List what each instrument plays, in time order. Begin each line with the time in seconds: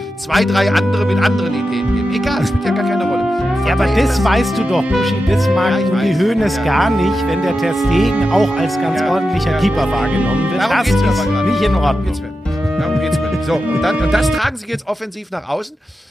Already playing: nylon-string guitar C3 G4
0.32 upright bass G2, nylon-string guitar G3, cello B3, muted trumpet B4
0.71 nylon-string guitar D4
1.11 nylon-string guitar G3
1.49 nylon-string guitar D4, muted trumpet G4
1.88 upright bass D2, nylon-string guitar G3
2.25 upright bass D2, nylon-string guitar D4
2.64 nylon-string guitar G3, muted trumpet F4
2.72 muted trumpet G4
2.79 muted trumpet F4
3.03 nylon-string guitar D4
3.39 upright bass C2, nylon-string guitar C3, cello C4, muted trumpet G4
3.79 nylon-string guitar E4, muted trumpet G#4
4.11 muted trumpet G#4
4.16 nylon-string guitar G3, muted trumpet G4
4.53 nylon-string guitar E4
4.89 upright bass G2, nylon-string guitar G3, muted trumpet B4
5.27 upright bass G2, nylon-string guitar E4, muted trumpet C5
5.64 nylon-string guitar G3
6.02 nylon-string guitar E4
6.37 upright bass D2, nylon-string guitar D3, cello C#4, muted trumpet A4
6.75 nylon-string guitar A3
7.11 nylon-string guitar D3
7.48 nylon-string guitar A3, muted trumpet G#4
7.84 upright bass A1, nylon-string guitar D3
8.20 upright bass A1, nylon-string guitar A3
8.58 nylon-string guitar D3, muted trumpet F#4
8.96 nylon-string guitar A3
9.33 upright bass G1, nylon-string guitar D#3, cello C4, muted trumpet G4
9.72 nylon-string guitar D#4, muted trumpet G#4
10.10 nylon-string guitar G3, muted trumpet G#4
10.21 muted trumpet G4
10.50 nylon-string guitar D#4
10.86 upright bass G1, nylon-string guitar G3, cello D4, muted trumpet B4
11.25 upright bass G1, nylon-string guitar D4, muted trumpet D5
11.65 upright bass B1, nylon-string guitar G3
12.06 upright bass D2, nylon-string guitar D4
12.45 upright bass D#2, nylon-string guitar D#3, cello D#4, muted trumpet D#5
12.85 nylon-string guitar A#3
13.24 nylon-string guitar D#3
13.62 nylon-string guitar A#3, muted trumpet D5
13.99 upright bass A#1, nylon-string guitar D#3
14.04 muted trumpet D#5